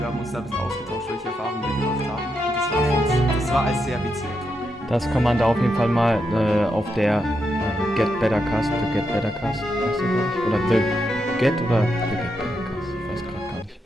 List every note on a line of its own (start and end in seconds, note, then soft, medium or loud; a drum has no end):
0.00 0.31 C#2 soft
0.00 0.14 C#3 soft
0.00 0.14 F4 medium
0.00 0.12 F5 soft
0.00 0.31 G#5 medium
0.14 0.21 B2 medium
0.32 0.40 A2 soft
0.51 0.83 F#1 medium
0.51 0.83 F#2 medium
0.51 0.59 C#5 medium
0.51 0.69 C#6 medium
0.51 0.60 C#6 medium
0.70 0.78 B4 medium
0.70 0.87 B5 medium
0.70 0.78 B5 soft
0.88 0.96 A4 medium
0.88 1.06 A5 medium
0.88 0.96 A5 medium
0.88 0.97 A5 soft
1.07 1.15 G#4 medium
1.07 1.25 G#5 medium
1.07 1.15 G#5 soft
1.26 1.33 F#4 medium
1.26 1.43 F#5 medium
1.26 1.34 A5 soft
1.44 1.51 F#4 medium
1.44 1.63 F#5 medium
1.44 1.62 F#5 medium
1.62 1.93 C#2 medium
1.62 1.93 C#3 medium
1.62 1.70 B4 medium
1.62 1.81 B5 medium
1.62 1.80 B5 medium
1.81 1.88 A4 medium
1.81 2.00 A5 medium
1.81 1.99 A5 medium
1.98 2.06 G#4 medium
1.98 2.07 F5 soft
1.98 2.07 G#5 medium
1.98 2.17 G#5 medium
2.17 2.24 F#4 medium
2.17 2.36 F#5 medium
2.17 2.35 F#5 medium
2.36 2.53 F4 medium
2.36 2.44 F5 medium
2.36 2.53 F5 medium
2.54 2.72 F4 medium
2.54 2.71 F5 medium
2.54 2.72 F5 medium
2.72 3.03 D2 medium
2.72 3.04 D3 medium
2.72 2.79 A4 medium
2.72 2.81 F#5 medium
2.72 2.90 A5 medium
2.72 2.91 A5 medium
2.90 3.09 G#4 medium
2.90 3.08 G#5 medium
2.90 2.98 G#5 medium
3.09 3.41 B1 medium
3.09 3.41 B2 medium
3.09 3.17 F#4 medium
3.09 3.17 F#5 medium
3.09 3.27 F#5 medium
3.09 3.18 G#5 medium
3.28 3.36 E4 medium
3.28 3.36 E5 medium
3.28 3.46 E5 medium
3.46 3.79 C#2 medium
3.46 3.79 C#3 medium
3.46 3.65 F4 medium
3.46 3.56 C#5 soft
3.46 3.55 F5 medium
3.46 3.65 F5 medium
3.65 3.73 G#4 medium
3.65 3.83 G#5 medium
3.65 3.84 G#5 medium
3.84 4.17 F#1 medium
3.84 4.17 F#2 soft
3.84 4.23 G#4 medium
3.84 4.22 G#5 medium
3.84 4.21 G#5 medium
4.23 4.31 D4 medium
4.23 4.80 F#4 soft
4.23 4.32 C#5 soft
4.23 4.80 F#5 soft
4.23 4.77 F#5 soft
4.42 4.61 C#4 soft
4.61 4.69 B3 soft
4.61 4.70 C#5 soft
4.80 4.98 C#3 soft
4.80 4.88 A3 soft
4.80 4.89 C#4 soft
4.99 5.31 D2 soft
4.99 5.18 D3 medium
4.99 5.20 D4 medium
4.99 5.35 F5 medium
4.99 triangle soft
5.18 5.55 A3 medium
5.18 5.54 A4 medium
5.37 5.46 A3 soft
5.37 5.46 F4 soft
5.37 6.49 A4 soft
5.37 5.45 D5 soft
5.37 5.45 A5 soft
5.55 5.93 G3 medium
5.55 5.95 G4 medium
5.74 5.83 A3 soft
5.74 5.84 F4 soft
5.74 5.82 D5 soft
5.74 5.82 A5 soft
5.93 6.00 F3 medium
5.93 6.13 F4 medium
6.12 6.42 E2 medium
6.12 6.84 E3 medium
6.12 6.86 E4 medium
6.49 6.57 A3 soft
6.49 6.57 E4 soft
6.49 6.86 C#5 soft
6.49 6.57 C#5 soft
6.49 6.57 G5 soft
6.85 6.94 A3 soft
6.85 6.94 E4 soft
6.85 6.94 C#5 soft
6.85 6.93 G5 soft
6.85 8.35 A5 medium
7.04 7.22 C#3 medium
7.04 7.13 C#4 medium
7.23 7.54 D2 medium
7.23 7.41 D3 medium
7.23 7.32 D4 medium
7.41 7.78 A3 medium
7.41 7.78 A4 medium
7.59 7.68 A3 soft
7.59 7.67 F4 soft
7.59 7.68 D5 soft
7.59 7.68 F5 soft
7.78 8.15 G3 medium
7.78 8.16 G4 medium
7.96 8.05 A3 soft
7.96 8.06 F4 soft
7.96 8.05 D5 soft
7.96 8.04 F5 soft
8.15 8.22 F3 medium
8.15 8.32 F4 medium
8.33 8.64 A#1 medium
8.33 9.06 D3 medium
8.33 9.05 D4 medium
8.33 9.42 F5 medium
8.70 8.79 A#3 soft
8.70 8.79 F4 medium
8.70 8.78 D5 soft
8.70 8.78 F5 medium
9.07 9.15 A#3 medium
9.07 9.15 F4 medium
9.07 9.15 D5 soft
9.07 9.15 F5 medium
9.43 9.74 G#1 medium
9.43 9.51 C#3 medium
9.43 9.52 C#4 medium
9.43 9.80 F5 medium
9.62 9.98 G#3 medium
9.62 9.98 G#4 medium
9.80 9.88 B3 medium
9.80 9.88 G#4 medium
9.80 9.88 C#5 medium
9.80 10.17 C#5 medium
9.80 9.88 F5 medium
9.98 10.35 F#3 medium
9.98 10.35 F#4 medium
10.16 10.26 B3 medium
10.16 10.26 G#4 medium
10.16 10.53 B4 medium
10.16 10.24 C#5 medium
10.16 10.25 F5 medium
10.35 10.53 F3 medium
10.35 10.53 F4 medium
10.54 10.84 A1 medium
10.54 10.72 F#3 medium
10.54 10.72 F#4 medium
10.54 10.90 A4 medium
10.72 11.09 C#4 medium
10.72 11.08 C#5 medium
10.90 10.99 C#4 soft
10.90 10.99 F#4 medium
10.90 11.26 A4 medium
10.90 10.98 C#5 soft
10.90 10.98 F#5 medium
11.08 11.45 B3 medium
11.08 11.45 B4 medium
11.27 11.35 C#4 medium
11.27 11.35 F#4 medium
11.27 11.35 C#5 medium
11.27 11.64 C#5 medium
11.27 11.35 F#5 medium
11.45 11.63 E3 medium
11.45 11.54 E4 medium
11.63 11.94 A#1 medium
11.63 11.82 F#3 medium
11.63 11.84 F#4 medium
11.63 12.37 F#5 medium
11.82 12.19 C#4 medium
11.82 12.21 C#5 medium
12.01 12.09 C#4 soft
12.01 12.09 F#4 soft
12.01 12.09 E5 soft
12.01 12.09 F#5 soft
12.19 12.27 A#3 medium
12.19 12.38 A#4 medium
12.37 12.70 B1 soft
12.37 12.46 G#3 medium
12.37 12.47 B3 soft
12.37 12.47 F#4 soft
12.37 12.59 G#4 medium
12.37 12.45 D5 soft
12.37 12.77 D5 medium
12.37 12.45 F#5 soft
12.57 12.65 F#3 soft
12.57 12.76 F#4 medium
12.76 13.08 C#2 soft
12.76 13.52 F3 soft
12.76 13.52 F4 medium
12.76 13.62 C#5 soft
13.15 13.23 G#3 soft
13.15 13.23 G#4 soft
13.15 13.22 C#5 soft
13.35 13.62 G#5 soft
13.54 13.62 G#3 soft
13.54 13.62 G#4 soft